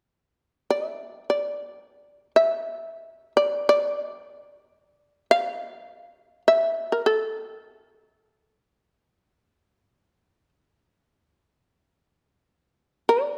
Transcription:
shamisen
0.70 E5
1.30 D5
2.36 E5
3.37 D5
3.69 D5
3.97 D#5
4.15 E5
5.31 F5
6.48 E5
6.92 A#4
7.06 A4
13.09 D5

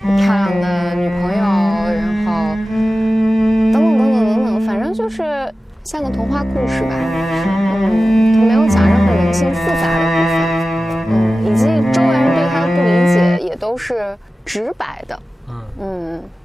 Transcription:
cello
0.01 G3
0.45 F3
1.29 G3
1.74 G#3
2.71 A3
6.00 C2
6.55 C3
7.00 E3
7.44 G3
7.88 A3
8.68 E2 G3
9.09 F3
9.50 E3
11.07 A2
11.46 A2
11.84 C3
12.26 E3
12.66 F3

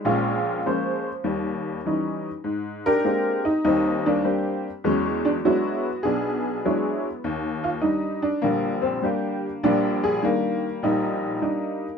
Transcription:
honky-tonk piano
0.05 A#1 A#2 G#3 C#4 F4
0.66 F3 G#3 A#3 C#4 C5
1.24 D#2 G3
1.85 E3 G3 C#4 D#4
2.44 G#2
2.86 D4 G4 A#4
3.04 G#3 A#3 C4 D4 G4
3.45 D#4
3.65 D#2 G3 C4 D#4
4.06 G3 A#3 D4
4.24 G3 A#3 C4 D4 G4
4.84 E2 F#3 G#3 C#4
5.25 D4
5.45 F#3 G#3 B3 D4 E4 F#4 C#5
6.03 B1 B3 D4 G#4
6.65 F#3 G#3 D4 E4 C#5
7.24 D#2
7.64 F4
7.81 G3 D4 D#4
8.22 D4
8.42 A#1 D3 G3 A#3
8.82 C4
9.02 G3 A#3 D4 G4
9.63 A#1 G3 A#3 D4
10.04 G#4
10.23 D#3 G3 A#3 D4
10.83 A#1 G3 A#3 D#4
11.42 G3 D4 D#4

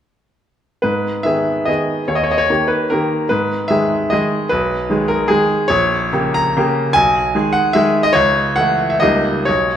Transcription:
grand piano
0.82 G#2 B4
1.23 D#3 B3 G#4 E5
1.65 D#3 B3 G#4 D#5
2.08 D#2 C#5
2.15 D#5
2.23 C#5
2.31 D#5
2.38 C#5
2.50 D#3 A#3 G4
2.68 B4
2.90 D#3 A#3 G4 A#4
3.29 G#2 B4
3.68 D#3 G#3 G#4 E5
4.10 D#3 G#3 G#4 D#5
4.49 B1 B4
4.90 D#3 G#3 G#4
5.08 A#4
5.28 D#3 G#3 G#4
5.68 A#1 C#5
6.13 C#3 A#3 G4
6.34 A#5
6.57 C#3 A#3 G4
6.93 B1 G#5
7.35 D#3 G#3 G#4
7.53 F#5
7.73 D#3 G#3 G#4 E5
8.03 D#5
8.13 C#2 C#5
8.56 E3 A3 E4 F#5
8.90 E5
9.00 C#2 G3 A#3 D#4 D#5
9.45 B1 C#5

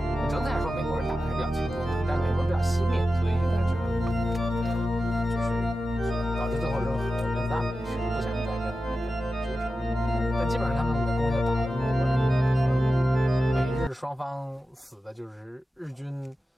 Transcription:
pipe organ
Already playing: D1 D2
0.00 F4
0.15 D3 A#3
0.32 F5
0.50 F4
0.66 D#1 D#2 D#5
0.79 D#4 A#4
0.99 G4
1.03 D#4
1.16 A#2 A#3
1.29 D#4
1.33 D#5
1.51 D#4 G4
1.68 F1 F2 C5
1.81 C4
1.86 A4
2.03 C4 F4
2.20 C3 A3
2.33 C4
2.37 C5
2.55 C4 F4
2.71 C3 C5
2.85 C4
2.89 A4
3.06 F4
3.11 C4
3.23 C3 A3
3.36 C4
3.41 C5
3.58 C4 F4
3.73 A#1 A#2
3.87 A#3
4.00 F4
4.12 F5
4.24 A#4
4.37 D5
4.50 A#4
4.61 F5
4.73 F3
4.86 A#3
4.99 F4
5.11 F5
5.24 A#4
5.36 D5
5.48 A#4
5.61 F5
5.73 A#1 A#2
5.85 A#3
5.98 G4
6.10 D#5
6.22 A#4
6.34 D#5
6.47 A#4
6.59 D#5
6.71 G3
6.84 A#3
6.96 G4
7.09 D#5
7.22 A#4
7.35 D#5
7.48 A#4
7.60 D#5
7.72 A1 A2
7.84 C4
7.97 F4
8.09 F5
8.21 C5
8.33 D#5
8.46 C5
8.59 F5
8.71 A1 A2
8.83 C4
8.96 F4
9.08 F5
9.20 C5
9.32 D#5
9.43 C5
9.56 F5
9.68 A#1 A#2
9.81 A#3
9.94 F4
10.07 F5
10.19 A#4
10.32 D5
10.44 A#4
10.56 F5
10.69 F3
10.81 A#3
10.93 F4
11.06 F5
11.18 A#4
11.30 D5
11.42 A#4
11.54 F5
11.67 C2 C3
11.79 A3
11.92 F4
12.04 F5
12.16 A4
12.29 D#5
12.41 A4
12.54 F5
12.67 C4
12.78 A3
12.91 F4
13.03 F5
13.15 A4
13.27 D#5
13.39 A4
13.52 F5
13.64 A#1 A#2
13.77 A#3

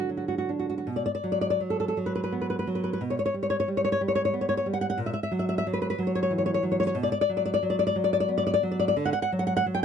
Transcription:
nylon-string guitar
Already playing: D3 D4
0.09 F#3
0.17 F#4
0.28 F#4
0.38 F#4
0.49 D4
0.59 F#4
0.70 F#4
0.78 F#4
0.87 B2
0.96 D5
1.06 D5
1.15 D5
1.24 F#3
1.32 D5
1.41 D5
1.50 D5
1.60 F#3
1.70 A4
1.80 A4
1.88 A4
1.97 F#3
2.06 B4
2.15 B4
2.24 B4
2.32 B3
2.41 B4
2.50 B4
2.59 B4
2.67 F#3
2.75 B4
2.84 B4
2.93 B4
3.01 B2
3.10 C#5
3.19 C#5
3.26 C#5
3.34 G3
3.43 C#5
3.50 C#5
3.60 C#5
3.68 G3
3.77 C#5
3.85 C#5
3.92 C#5
4.01 G3
4.08 C#5
4.15 C#5
4.25 C#5
4.34 B3
4.41 C#5
4.49 C#5
4.57 C#5
4.66 G3
4.73 F#5
4.81 F#5
4.90 F#5
4.98 A#2
5.06 E5
5.14 E5
5.23 E5
5.31 F#3
5.39 E5
5.49 E5
5.58 E5
5.67 F#3
5.73 B4
5.82 B4
5.90 B4
5.99 F#3
6.07 C#5
6.15 C#5
6.23 C#5
6.31 E3
6.38 C#5
6.46 C#5
6.54 C#5
6.63 F#3
6.72 C#5
6.80 C#5
6.87 C#5
6.95 B2
7.03 D5
7.12 D5
7.21 D5
7.29 F#3
7.37 D5
7.45 D5
7.54 D5
7.63 F#3
7.70 D5
7.79 D5
7.87 D5
7.96 F#3
8.04 D5
8.13 D5
8.20 D5
8.29 B3
8.38 D5
8.47 D5
8.54 D5
8.63 F#3
8.71 D5
8.79 D5
8.88 D5
8.96 D3
9.05 F#5
9.13 F#5
9.22 F#5
9.32 F#3
9.39 F#5
9.47 F#5
9.57 F#5
9.66 F#3
9.75 G5

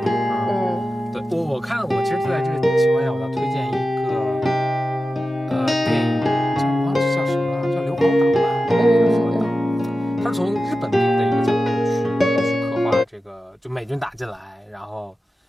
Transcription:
steel-string acoustic guitar
Already playing: G#3 G4
0.02 A#2 G#4
1.90 G4
2.24 C3
2.63 A#4
3.37 G#4
3.73 G4
4.09 D#4
4.42 C3 G4
5.16 D#4
5.51 C4
5.68 D#4
5.86 A#2
6.22 C3 G#4
6.56 C#3
6.95 C5
7.28 F4
7.63 F4
7.98 C#3 A#4
8.33 C3 G#4
8.68 A#2 F3 G#3 C#4 A#4
9.06 G#3
9.43 C#4
9.79 C#4
10.18 G#3
10.56 G#4
10.92 A#2 G4
11.32 C#4
11.48 G#4
11.66 A#4
12.05 C#4
12.20 C#5
12.38 C#5
12.76 F4
12.92 C5

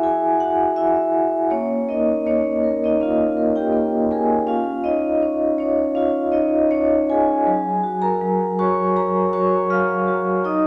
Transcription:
vibraphone
Already playing: E4 F#4 G#4 E5 F#5 G#5
0.03 E4 G#4 G#5
0.40 F#4 E5 F#5
0.76 E4 E5
1.13 E5
1.50 A#3 C#4 C#5
1.89 D#4 A#4 D#5
2.26 A#3 C#4 C#5
2.63 A#4
2.84 D#4 D#5
3.01 A#3 F4 F5
3.37 A#4
3.56 G4 G5
3.73 A#3
4.11 G#4 A#4 G#5
4.47 C#4 F4 F5
4.84 D#4 C#5 D#5
5.22 C#4
5.58 C#4 C#5
5.95 C#4 F4 F5
6.32 D#4 C#5 D#5
6.71 C#4 C#5
7.10 G#4 C#5 G#5
7.46 F#3
7.83 F#4
8.02 A#4 A#5
8.21 F#3
8.59 F#4 C#5 C#6
8.96 F#3 A#4 A#5
9.33 F#4 C#5 C#6
9.70 F#3 F5 F6
10.08 F#4
10.44 D#4 D#5 D#6

